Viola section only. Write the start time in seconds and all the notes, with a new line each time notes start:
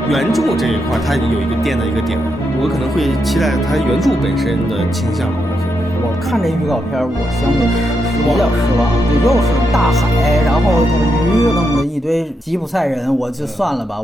Already playing: F#3 D#4
2.40 G#3 E4
4.78 A3 D#4
7.15 F3 D4